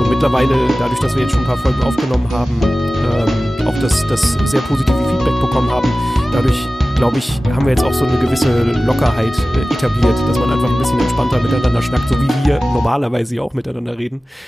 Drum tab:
RD |xxxxxxxxxxxxxxxx|xxxxxxxxxxxxxxxx|xxxxxxxxxxxx----|xxxxxxxxxxxxxxxx|
HH |p-------------o-|p-------------o-|p---------------|p-------------o-|
SD |--o-oo----o-o---|--o-o--o--o-o---|--o-o--o--o-o---|--o-o--o--o-o---|
T1 |----------------|----------------|-------------o--|----------------|
T2 |----------------|----------------|--------------o-|----------------|
FT |----------------|----------------|---------------o|----------------|
BD |--------o-oo-o--|o-------o-oo--o-|------o-o-oo----|o-------o-oo--o-|

RD |xxxxxxxxxxxxxxxx|
HH |p-------------o-|
SD |----oo-o--o-o---|
T1 |----------------|
T2 |----------------|
FT |----------------|
BD |--------o-oo-o--|